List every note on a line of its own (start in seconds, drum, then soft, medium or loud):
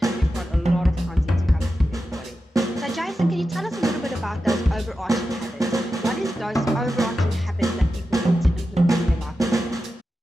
0.02 snare medium
0.22 kick medium
0.34 snare soft
0.34 hi-hat pedal medium
0.54 kick medium
0.65 high tom medium
0.85 kick medium
0.97 hi-hat pedal medium
0.97 high tom medium
1.17 kick medium
1.28 floor tom loud
1.49 kick medium
1.60 snare soft
1.60 hi-hat pedal medium
1.80 kick medium
1.92 snare soft
2.12 snare soft
2.24 hi-hat pedal medium
2.56 snare loud
2.75 snare soft
2.87 snare soft
2.87 hi-hat pedal medium
3.08 snare soft
3.19 high tom medium
3.39 high tom soft
3.52 hi-hat pedal medium
3.52 high tom soft
3.71 snare soft
3.83 snare loud
4.03 snare soft
4.15 floor tom medium
4.15 hi-hat pedal medium
4.34 floor tom soft
4.47 snare loud
4.66 kick medium
4.78 hi-hat pedal medium
5.09 snare loud
5.29 snare soft
5.41 snare soft
5.41 hi-hat pedal medium
5.60 snare medium
5.72 snare loud
5.92 snare medium
6.04 snare medium
6.04 hi-hat pedal medium
6.24 snare medium
6.36 mid tom soft
6.55 mid tom loud
6.67 hi-hat pedal medium
6.67 mid tom loud
6.87 snare soft
6.98 snare medium
7.18 floor tom loud
7.30 hi-hat pedal medium
7.62 snare medium
7.81 kick medium
7.93 hi-hat pedal medium
8.13 snare medium
8.25 high tom medium
8.45 kick medium
8.57 hi-hat pedal medium
8.77 high tom loud
8.89 snare loud
9.08 kick medium
9.20 hi-hat pedal medium
9.40 snare medium
9.52 snare loud
9.71 snare medium
9.83 hi-hat pedal medium